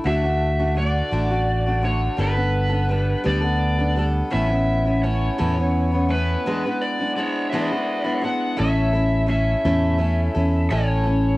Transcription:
0.04 fingered electric bass D2, steel-string acoustic guitar D3 A3 D4 F#4, electric slide guitar E5
0.23 steel-string acoustic guitar A3 D4 F#4
0.59 steel-string acoustic guitar A3 D4 F#4
0.75 steel-string acoustic guitar D3 A3 D4 F#4, electric slide guitar D5
1.11 fingered electric bass A1, steel-string acoustic guitar D3 A3 D4 F#4
1.30 steel-string acoustic guitar A3 D4 F#4
1.66 steel-string acoustic guitar A3 D4 F#4
1.81 steel-string acoustic guitar D3 A3 D4 F#4, electric slide guitar C#5
2.17 fingered electric bass G1, steel-string acoustic guitar G3 B3 D4 A4, electric slide guitar B4
2.35 steel-string acoustic guitar B3 D4 A4
2.70 steel-string acoustic guitar B3 D4 A4
2.89 steel-string acoustic guitar G3 B3 D4 A4
3.24 fingered electric bass D2, steel-string acoustic guitar G3 B3 D4 A4, electric slide guitar D5
3.41 steel-string acoustic guitar B3 D4 A4
3.79 steel-string acoustic guitar B3 D4 A4
3.96 steel-string acoustic guitar G3 B3 D4 A4
4.30 fingered electric bass A1, steel-string acoustic guitar A2 A3 B3 C#4 E4, electric slide guitar E5
4.49 steel-string acoustic guitar B3 C#4 E4
4.85 steel-string acoustic guitar B3 C#4 E4
5.03 steel-string acoustic guitar A3 B3 C#4 E4, electric slide guitar C#5
5.38 fingered electric bass E2, steel-string acoustic guitar A2 A3 B3 C#4 E4
5.57 steel-string acoustic guitar B3 C#4 E4
5.92 steel-string acoustic guitar B3 C#4 E4
6.08 steel-string acoustic guitar A3 B3 C#4 E4, electric slide guitar B4
6.46 steel-string acoustic guitar E2 E3 G#3 B3 D4 E4
6.65 steel-string acoustic guitar G#3 B3 D4 E4
6.81 electric slide guitar D5
6.99 steel-string acoustic guitar G#3 B3 D4 E4
7.16 steel-string acoustic guitar G#3 B3 D4 E4, electric slide guitar C#5 D5
7.50 steel-string acoustic guitar E2 E3 G#3, electric slide guitar D5 E5
7.54 steel-string acoustic guitar B3 D4 E4
7.70 steel-string acoustic guitar G#3 B3 D4 E4
8.03 steel-string acoustic guitar G#3 B3 D4 E4, electric slide guitar C#5
8.21 steel-string acoustic guitar G#3 B3 D4 E4, electric slide guitar F#5
8.57 fingered electric bass A1, steel-string acoustic guitar A2 A3 C#4 E4 A4, electric slide guitar E5
8.93 steel-string acoustic guitar C#4 E4 A4
9.27 steel-string acoustic guitar A3 C#4 E4 A4, electric slide guitar E5
9.65 fingered electric bass E2, steel-string acoustic guitar A2 A3 C#4 E4 A4
9.98 steel-string acoustic guitar A3 C#4 E4 A4
10.35 fingered electric bass E2, steel-string acoustic guitar C#4 E4 A4
10.70 fingered electric bass A1, steel-string acoustic guitar A2 A3 C#4 E4 A4, electric slide guitar C#5
11.04 steel-string acoustic guitar C#4 E4 A4

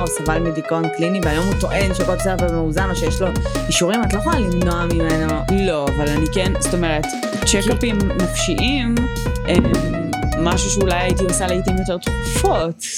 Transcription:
Already playing: grand piano B4
0.07 soft synth lead G#4, closed hi-hat
0.16 grand piano A#4
0.26 808-style bass E1, closed hi-hat
0.35 grand piano C#5
0.45 grand piano D#5
0.64 soft synth lead G#4, grand piano E5
0.84 grand piano F#5
1.03 grand piano D#5
1.23 808-style bass D#1, grand piano A#4, kick, closed hi-hat, crash
1.42 closed hi-hat
1.52 808-style bass D#1, grand piano B4, kick, closed hi-hat
1.61 closed hi-hat
1.71 808-style bass A#1, grand piano A#4
1.81 808-style bass D#1, kick, closed hi-hat
1.90 grand piano C#5
2.00 grand piano D#5, snare, closed hi-hat
2.19 grand piano E5, closed hi-hat
2.39 808-style bass D#1, grand piano F#5, kick, closed hi-hat
2.48 closed hi-hat
2.68 808-style bass F#1
2.77 808-style bass D#1, grand piano A#4, kick, closed hi-hat
2.97 808-style bass D#1, open hi-hat
3.07 808-style bass D#1, grand piano B4, kick
3.16 closed hi-hat
3.26 808-style bass D#2, grand piano A#4
3.36 808-style bass D#1, kick, closed hi-hat
3.45 grand piano C#5
3.55 grand piano D#5, snare, closed hi-hat
3.75 grand piano E5
3.94 grand piano F#5, closed hi-hat
4.03 808-style bass D#1, kick
4.13 grand piano D#5, closed hi-hat
4.23 808-style bass D#2
4.32 808-style bass E1, grand piano B4, kick, closed hi-hat
4.52 closed hi-hat
4.61 808-style bass E1, grand piano C#5, kick, closed hi-hat
4.71 closed hi-hat
4.81 grand piano B4
4.90 808-style bass E1, kick, closed hi-hat
5.00 grand piano C#5
5.10 grand piano D#5, snare, closed hi-hat
5.19 808-style bass E2
5.29 grand piano E5, closed hi-hat
5.34 808-style bass E1
5.48 808-style bass E1, grand piano F#5, kick, closed hi-hat
5.58 closed hi-hat
5.87 808-style bass E1, grand piano A#4, kick, closed hi-hat
6.07 808-style bass E1, open hi-hat
6.16 808-style bass E1, grand piano B4, kick
6.26 closed hi-hat
6.36 grand piano A#4
6.45 808-style bass E1, kick, closed hi-hat
6.55 grand piano C#5
6.65 grand piano D#5, snare, closed hi-hat
6.84 grand piano E5
7.03 grand piano F#5, snare, closed hi-hat
7.13 snare
7.23 grand piano D#5, snare, closed hi-hat
7.33 snare
7.42 808-style bass D#1, grand piano A#4, kick, closed hi-hat
7.62 closed hi-hat
7.71 808-style bass D#1, grand piano B4, kick, closed hi-hat
7.81 closed hi-hat
7.90 808-style bass A#1, grand piano A#4
8.00 808-style bass D#1, kick, closed hi-hat
8.10 grand piano C#5
8.19 grand piano D#5, snare, closed hi-hat
8.39 grand piano E5, closed hi-hat
8.58 808-style bass D#1, grand piano F#5, kick, closed hi-hat
8.68 closed hi-hat
8.87 808-style bass F#1
8.97 808-style bass D#1, grand piano A#4, kick, closed hi-hat
9.16 808-style bass D#1, open hi-hat
9.26 808-style bass D#1, grand piano B4, kick
9.36 closed hi-hat
9.45 808-style bass D#2, grand piano A#4
9.55 808-style bass D#1, kick, closed hi-hat
9.64 grand piano C#5
9.74 grand piano D#5, snare, closed hi-hat
9.94 grand piano E5
10.13 grand piano F#5, closed hi-hat
10.23 808-style bass D#1, kick
10.32 grand piano D#5, closed hi-hat
10.42 808-style bass D#2
10.52 808-style bass E1, grand piano B4, kick, closed hi-hat
10.71 closed hi-hat
10.81 808-style bass E1, grand piano C#5, kick, closed hi-hat
10.90 closed hi-hat
11.00 grand piano B4
11.10 808-style bass E1, kick, closed hi-hat
11.19 grand piano C#5
11.29 grand piano D#5, snare, closed hi-hat
11.39 808-style bass E2
11.48 grand piano E5, closed hi-hat
11.53 808-style bass E1
11.68 808-style bass E1, grand piano F#5, kick, closed hi-hat
11.78 closed hi-hat
12.06 808-style bass E1, grand piano A#4, kick, closed hi-hat
12.26 808-style bass E1, open hi-hat
12.36 808-style bass E1, grand piano B4, kick
12.45 closed hi-hat
12.55 grand piano A#4

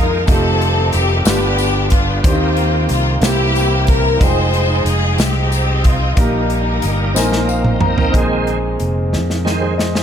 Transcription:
Already playing: fingered electric bass F2, grand piano A#2 A#3 D#4 F4 G#4, tonewheel organ D#3 G#3 A#3 F4, string section D#4 F4 A#4
0.26 fingered electric bass F1, tonewheel organ D#3 G3 A3 F4, grand piano A3 D#4 F4 G4, string section C4 D#4 A4, kick, closed hi-hat, tambourine
0.62 closed hi-hat
0.93 fingered electric bass F1, string section G4, closed hi-hat, tambourine
1.24 fingered electric bass G1, grand piano G2 B3 D4 F4 G4, tonewheel organ D3 G3 B3 F4, string section B3 D4 G4, snare, closed hi-hat, tambourine
1.58 closed hi-hat, tambourine
1.90 string section F4, kick, closed hi-hat
2.23 fingered electric bass D#2, grand piano D#3 A#3 C4 D4 G4, tonewheel organ D#3 A#3 C4 G4, string section F4, kick, closed hi-hat, tambourine
2.27 string section A#3 C4
2.32 grand piano D#4
2.57 closed hi-hat
2.89 fingered electric bass C2, string section F4, closed hi-hat, tambourine
3.21 fingered electric bass C2, grand piano C3 A#3 C4 E4 G4, tonewheel organ E3 A#3 C4 G4, string section A#3 E4 G4, snare, closed hi-hat, tambourine
3.55 closed hi-hat, tambourine
3.87 string section A#4, kick, closed hi-hat
4.17 fingered electric bass F1, grand piano G3 D#4, tonewheel organ G#3 D#4 G5, kick, closed hi-hat
4.21 tonewheel organ F3, grand piano G#3 F4 G5, string section D#4 G#4 C5, tambourine
4.54 closed hi-hat
4.85 fingered electric bass F1, string section G#4, closed hi-hat, tambourine
5.18 fingered electric bass C2, string section C4 D#4 G4, snare, closed hi-hat, tambourine
5.52 closed hi-hat, tambourine
5.84 string section F4, kick, closed hi-hat
6.16 fingered electric bass A#1, grand piano A#2 A#3 D#4 G4 A#4, tonewheel organ G3 A#3 D#4 A#4, string section D#4, kick, closed hi-hat, tambourine
6.21 string section G3 A#3
6.50 closed hi-hat
6.82 fingered electric bass G1, closed hi-hat, tambourine
7.14 fingered electric bass A#1, grand piano A#2 C4 D#4 A#4 G#5, tonewheel organ A#3 C4 D#4 A#4, snare, tambourine
7.32 snare
7.48 grand piano F5, tambourine
7.64 mid tom
7.81 grand piano A#5, mid tom
7.98 floor tom
8.10 fingered electric bass A#1, grand piano A#2 C4 D#4, kick
8.14 tonewheel organ D#3 G#3 C4, french horn section G#3 A#3 C4 D#4, grand piano G#4 A#4, closed hi-hat
8.47 closed hi-hat
8.80 fingered electric bass F1, closed hi-hat
9.13 fingered electric bass F2, snare
9.30 snare
9.45 tonewheel organ D#3 G#3 C4, snare
9.61 grand piano G#4 C5
9.78 grand piano C5 D#5, snare
9.94 grand piano G#4 C5, snare

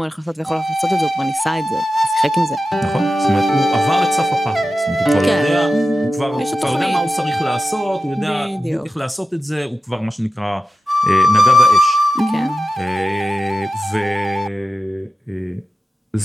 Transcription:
0.45 dizi G5
1.40 dizi A5
2.57 dizi G5
2.66 dizi A5
2.72 guzheng G3
2.78 dizi G5
2.99 guzheng D4
3.24 guzheng G4
3.48 guzheng A4
3.74 guzheng D5
4.55 dizi E5
4.63 dizi D5
4.72 dizi E5
5.05 guzheng D3, dizi D5
6.31 dizi A5
6.39 dizi G5
10.88 dizi D6
12.19 dizi G5
12.29 dizi A5
12.38 dizi G5
12.49 dizi A5
12.58 dizi G5
12.68 dizi A5
12.76 dizi G5
12.88 dizi A5
12.96 dizi G5
13.06 dizi A5
13.20 dizi G5
13.30 dizi A5
13.39 dizi G5
13.50 dizi A5
13.62 dizi G5
13.73 dizi A5
13.83 dizi G5
13.94 dizi A5
14.03 dizi G5
14.15 dizi A5
14.25 dizi G5
14.36 dizi A5

